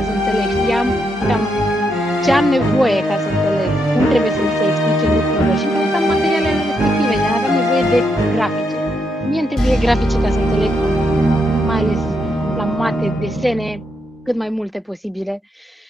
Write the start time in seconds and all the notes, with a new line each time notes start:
Already playing: D#3 G3 A#3 F4 G4 F5 G5
0.53 D#2 F3 D#4
0.87 D#2 G3 F4
1.21 G#1 C3 G#3 C4 G#4 G#5
1.56 G#1 G#3 D#4
1.90 F3 F4 F5
2.26 G#1 G#3 D#4
2.60 G#1 C3 D#3 G#3 D#4 D#5
3.31 G#1 D#3 C4
3.65 G#1 D3 G#3 C4 D4 D5
4.00 D#2 D#3 A#3 D#4 F4 G4 D#5
4.35 D#2 G3 F4
5.04 D#2 G3 F4
5.38 D#2 D#3 G3 A#3 G4 G5
6.09 D#2 F3 D#4
6.44 D#2 G3 F4
6.78 G#1 D#3 G#3 C4 D#4 G#4 G#5
7.14 G#1 C4 D#4
7.47 F3 F4 F5
7.82 G#1 C4 D#4
8.17 G#1 D#3 G#3 D#4 D#5
8.86 G#1 G#3 C4
9.21 G#1 C4 D#4
9.55 D#2 D#3 G3 A#3 D#4 F4 G4 D#5 G5, concert bass drum, crash
9.63 D#3
9.69 D#3
9.75 D#3
9.82 D#3
9.88 D#3
9.94 D#3
10.00 D#3
10.06 D#3
10.12 D#3
10.19 D#3
10.25 D#3
10.32 D#3
10.39 D#3
10.45 D#3
10.51 D#3
10.58 D#3
10.64 D#3
10.71 D#3
10.77 D#3
10.83 D#3
10.89 D#3
10.96 D#3
11.03 D#3
11.09 D#3
11.15 D#3
11.22 D#3
11.29 D#3
11.35 D#3
11.42 D#3
11.48 D#3
11.55 D#3
11.61 D#3
11.68 D#3
11.74 D#3
11.80 D#3
11.86 D#3
11.92 D#3
11.98 D#3
12.04 D#3
12.10 D#3
12.16 D#3
12.23 D#3
12.29 D#3
12.36 D#3
12.42 D#3
12.48 D#3
12.54 D#3
12.61 D#3
12.67 D#3
12.73 D#3
12.79 D#3
12.85 D#3
12.92 D#3
12.98 D#3
13.04 D#3
13.11 D#3
13.17 D#3
13.24 D#3
13.30 D#3
13.36 D#3
13.42 D#3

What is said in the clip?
să înțeleg. Știam cam ce am nevoie ca să înțeleg, cum trebuie să mi se explice lucrurile și îmi căutam materialele respective, gen aveam nevoie de grafice. Mie îmi trebuie grafice ca să înțeleg, mai ales la mate, desene, cât mai multe posibile.